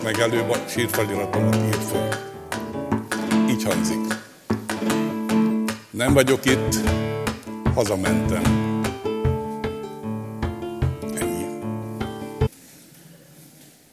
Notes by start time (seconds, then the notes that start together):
Already playing: C3 E3 G3 C4 E4
0.15 G3 B3 E4, clap
0.25 E3 G3 B3 E4
0.30 E3 G3 B3 E4
0.34 C3 E3 G3 B3 D4 E4
0.54 C4, muted nylon-string guitar stroke, clap
0.75 G2 E4
0.93 G3 B3 E4 G4, clap
1.13 E3 G3 B3 E4 F#4
1.33 A2 D3 A3 D4 E4, clap
1.53 F4, clap
1.73 A3 D4 E4 G4, clap
1.84 D3 A3 D4 E4
1.89 D3 A3 D4 E4
1.93 A2 D3 A3 D4 E4 G4
2.12 muted nylon-string guitar stroke, clap
2.34 E2
2.52 A#2 A3 D4 E4, clap
2.72 C#3 D3 A3 D4 E4
2.92 muted nylon-string guitar stroke
3.11 A3 D4 E4, clap
3.17 F3 A3 D4 E4
3.22 F3 A3 D4 E4
3.26 F3 A3 D4 E4
3.31 D3 F3 A3 D4 E4, clap
3.50 A3 D4 E4
3.71 D3 F3 A3 D4 E4, clap
3.90 A3 D4 E4
4.10 muted nylon-string guitar stroke, clap
4.50 muted nylon-string guitar stroke, clap
4.70 A3 D4 E4, clap
4.76 F3 A3 D4 E4
4.81 F3 A3 D4 E4
4.85 F3 A3 D4 E4
4.89 D3 F3 A3 D4 E4, clap
5.09 A3 D4 E4
5.29 D3 F3 A3 D4 E4, clap
5.49 A3 D4 E4
5.69 muted nylon-string guitar stroke, clap
6.09 muted nylon-string guitar stroke, cajon bass
6.28 clap
6.48 A2 D3 A3 D4 E4, cajon slap, clap
6.67 A3 D4 E4, cajon bass
6.78 D3 A3 D4 E4
6.83 D3 A3 D4 E4
6.87 A2 D3 A3 D4 E4, cajon bass, cajon slap, clap
7.07 cajon slap
7.26 muted nylon-string guitar stroke, cajon slap, clap
7.46 A3 D4 E4
7.65 muted nylon-string guitar stroke, cajon bass, clap
7.86 cajon slap, clap
8.05 A2 D3 A3 D4 E4, cajon slap, clap
8.25 A3 D4 E4, cajon bass
8.36 D3 A3 D4 E4
8.40 D3 A3 D4 E4
8.45 A2 D3 A3 D4 E4, cajon bass, clap
8.85 G4, muted nylon-string guitar stroke, cajon slap, clap
9.04 A3 D4 E4 A4
9.24 D3 A3 D4, cajon bass
9.44 A3
9.64 A4, cajon slap
9.83 G4
10.03 A2
10.24 D4
10.42 F4, cajon bass, cajon slap
10.62 F4
10.82 D3 E4, cajon bass
11.02 A3 D4, cajon slap
11.12 F4
11.21 F4, cajon slap
11.43 D4
11.62 A2
11.82 D4, cajon slap
12.00 G4, cajon slap
12.21 D4
12.40 A2 A4, cajon bass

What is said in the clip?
meg előbb, a sírfeliratomat írd föl. Így hangzik. Nem vagyok itt, hazamentem. Ennyi.